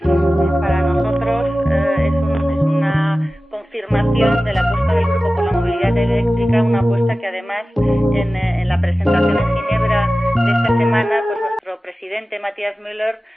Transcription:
<<
  \new Staff \with { instrumentName = "Tonewheel organ" } { \time 12/8 \key ees \major \tempo 4. = 62 <f g des' f'>8 <des' f'>8 <des' f'>8 des'2. r4. | <d aes c'>8 <e'' f''>16 r16 f''16 des''16 bes'16 des''16 bes'16 aes'16 f'8 bes2 r4 | <d aes c'>8 r4. <d aes c' f''>8 <c'' des''>4. f''8 bes'8 aes'8 a'8 | }
  \new Staff \with { instrumentName = "Fingered electric bass" } { \clef bass \time 12/8 \key ees \major ees,4 ees,8 bes,,4 ees,16 r16 ees,4 ees8 ees8 r4 | bes,,4 bes,,8 f,4 bes,,16 r16 bes,,4 bes,8 bes,8 r4 | bes,,4 bes,,8 f,4 bes,,16 r16 bes,,4 bes,8 bes,8 r4 | }
>>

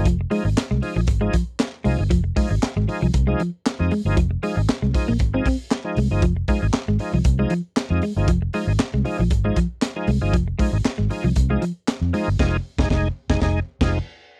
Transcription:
<<
  \new Staff \with { instrumentName = "Clean electric guitar" } { \clef bass \time 4/4 \key f \minor \tempo 4 = 117 f16 r16 aes16 r8 aes16 r16 f16 r16 aes16 f16 r8. aes16 r16 | f16 r16 aes16 r8 aes16 r16 f16 r16 aes16 f16 r8. aes16 r16 | f16 r16 aes16 r8 aes16 r16 bes16 r16 c'16 c'16 r8. aes16 r16 | f16 r16 aes16 r8 aes16 r16 f16 r16 aes16 f16 r8. aes16 r16 |
f16 r16 aes16 r8 aes16 r16 f16 r16 aes16 f16 r8. aes16 r16 | f16 r16 aes16 r8 aes16 r16 f16 r16 aes16 f16 r8. aes16 r16 | r1 | }
  \new Staff \with { instrumentName = "Tonewheel organ" } { \clef bass \time 4/4 \key f \minor r8 <f aes ees'>16 <aes ees'>16 r8 <f aes ees'>16 <aes ees'>16 r16 <f aes ees'>16 r4 <f aes ees'>16 <aes ees'>16 | r8 <f aes ees'>16 <aes ees'>16 r8 <f aes ees'>16 <aes ees'>16 r16 <f aes ees'>16 r8. <f aes ees'>16 r16 <f aes ees'>16 | r8 <f aes ees'>16 <aes ees'>16 r8 <f aes ees'>16 <aes ees'>16 r16 <f aes ees'>16 r8. <f aes ees'>16 r16 <f aes ees'>16 | r8 <f aes ees'>16 <aes ees'>16 r8 <f aes ees'>16 ees'16 r16 <f aes ees'>16 r8. <f aes ees'>16 r16 <f aes ees'>16 |
r8 <f aes ees'>16 <aes ees'>16 r8 <f aes ees'>16 <aes ees'>16 r16 <f aes ees'>16 r8. <f aes ees'>16 r16 <f aes ees'>16 | r8 <f aes ees'>16 <aes ees'>16 r8 <f aes ees'>16 <aes ees'>16 r16 <f aes ees'>16 r4 <f aes ees'>16 r16 | <f aes ees'>8 r16 <aes ees'>16 <aes ees'>8 r16 <aes ees'>16 <aes ees'>8 r16 <f aes ees'>8 r8. | }
  \new Staff \with { instrumentName = "Fingered electric bass" } { \clef bass \time 4/4 \key f \minor f,,8 r16 aes,,16 r16 c,16 r16 bes,,16 aes,,8 r4 c,16 g,,16 | f,,8 r16 aes,,16 r16 aes,,16 r16 c,16 c,8 r8. f,16 r16 g,,16 | f,,8 r16 aes,,16 r16 c,16 r16 bes,,16 aes,,8 r4 c,16 g,,16 | f,,8 r16 aes,,16 r16 aes,,16 r16 c,16 c,8 r8. f,16 r16 g,,16 |
f,,8 r16 aes,,16 r16 c,16 r16 bes,,16 aes,,8 r4 c,16 g,,16 | f,,8 r16 aes,,16 r16 aes,,16 r16 c,16 c,8 r8. f,16 r16 g,,16 | f,,8 r16 f,,16 f,,8 r16 f,,16 f,,8 r16 f,,8 r8. | }
  \new DrumStaff \with { instrumentName = "Drums" } \drummode { \time 4/4 <hh bd>8 hho8 <hc hh sn>8 hho8 <hh bd>8 <hh bd>8 <hc hh sn>8 hho8 | <hh bd>8 <hho bd>8 <hc hh sn>8 hho8 <hh bd>8 hh8 <hc hh sn>8 hho8 | <hh bd>8 hho8 <hc hh sn>8 <hho bd>8 <hh bd>8 <hho bd>8 <hc hh sn>8 hho8 | <hh bd>8 <hho bd>8 <hc hh sn>8 hho8 <hh bd>8 hh8 <hc hh sn>8 hho8 |
<hh bd>8 hho8 <hc hh sn>8 hho8 <hh bd>8 <hh bd>8 <hc hh sn>8 hho8 | <hh bd>8 <hho bd>8 <hc hh sn>8 hho8 <hh bd>8 hh8 <hc hh sn>8 hho8 | <cymc bd sn>8. <bd sn>16 <bd sn>8. <bd sn>16 <bd sn>8. <cymc bd sn>16 r4 | }
>>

